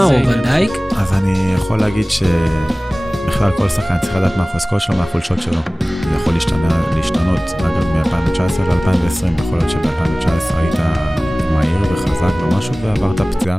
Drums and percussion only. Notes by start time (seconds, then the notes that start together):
0.01 snare, closed hi-hat, tambourine
0.23 kick, closed hi-hat, tambourine
0.46 closed hi-hat, tambourine
0.67 closed hi-hat, tambourine
0.90 snare, closed hi-hat, tambourine
1.13 kick, closed hi-hat, tambourine
1.35 closed hi-hat, tambourine
1.47 snare
1.57 kick, closed hi-hat, tambourine
1.79 snare, closed hi-hat, tambourine
2.02 closed hi-hat, tambourine
2.24 kick, closed hi-hat, tambourine
2.45 kick, closed hi-hat, tambourine
2.69 snare, closed hi-hat, tambourine
2.91 kick, closed hi-hat, tambourine
3.13 kick, closed hi-hat, tambourine
3.35 kick, closed hi-hat, tambourine
3.57 snare, closed hi-hat, tambourine
3.80 closed hi-hat, tambourine
4.03 kick, snare, crash
4.25 kick, snare
4.92 kick, snare, crash
5.36 snare
5.51 snare
5.66 floor tom
5.81 kick, crash, tambourine
6.02 kick, ride, tambourine
6.26 snare, ride, tambourine
6.37 snare
6.47 kick, ride, tambourine
6.70 kick, ride, tambourine
6.81 snare
6.92 kick, ride, tambourine
7.14 snare, ride, tambourine
7.37 kick, ride, tambourine
7.59 kick, ride, tambourine
7.81 kick, ride, tambourine
8.04 snare, ride, tambourine
8.16 snare
8.26 kick, ride, tambourine
8.48 kick, ride, tambourine
8.71 kick, ride, tambourine
8.82 ride
8.93 snare, ride, tambourine
9.16 ride, tambourine
9.27 ride
9.38 kick, ride, tambourine
9.60 kick, ride, tambourine
9.83 snare, ride, tambourine
10.05 kick, ride, tambourine
10.28 kick, ride, tambourine
10.49 kick, ride, tambourine
10.71 snare, ride, tambourine
10.95 kick, ride, tambourine
11.17 kick, ride, tambourine
11.39 kick, ride, tambourine
11.62 snare, ride, tambourine
11.84 kick, ride, tambourine
12.07 kick, ride, tambourine
12.28 kick, ride, tambourine
12.39 ride
12.51 snare, ride, tambourine
12.73 ride, tambourine
12.96 kick, ride, tambourine
13.18 kick, ride, tambourine
13.40 snare, ride, tambourine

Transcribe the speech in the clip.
או ונדייק. אז אני יכול להגיד שבכלל כל שחקן צריך לדעת מה החוזקות שלו, מה החולשות שלו. זה יכול להשתנה, להשתנות, אגב, מ-2019 ל-2020, יכול להיות שב-2019 היית מהיר וחזק ומשהו, ועברת פציעה